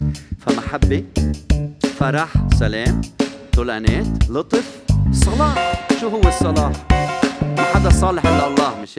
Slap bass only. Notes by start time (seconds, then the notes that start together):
0.32 muted slap bass stroke
0.67 muted slap bass stroke
0.83 F#2
1.17 D2
1.50 D3
2.01 D3
2.35 F#1
2.52 G1
2.86 A1
3.88 A1
4.89 G1
5.05 C2
5.22 D2
5.73 muted slap bass stroke
6.24 muted slap bass stroke
6.41 F#2
6.57 D2
6.90 D3
7.41 D3
7.74 C2
7.90 D2
8.24 F2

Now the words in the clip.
فمحبة فرح سلام. طلانات لطف صلاح. شو هو الصلاح؟ ما حدا صالح إلا الله مش